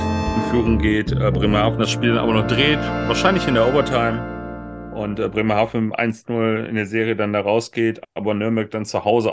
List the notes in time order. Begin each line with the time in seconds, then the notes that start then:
Already playing: F2 C3 D#3 A3 C4 D4 G4 C5 D#5 A5
0.26 D#2 F2 D#3 A3 D4
0.64 D2 F2 D#3 A3 D4
0.91 muted upright bass stroke
1.06 C2 F2 D#3 A3 D4
1.32 F3 A#3 C4 D4 A4
1.42 A#2 F3
1.47 A#1 A#2 F3 A3 C4 D4 A4 C5 F5
1.51 D4 A4 C5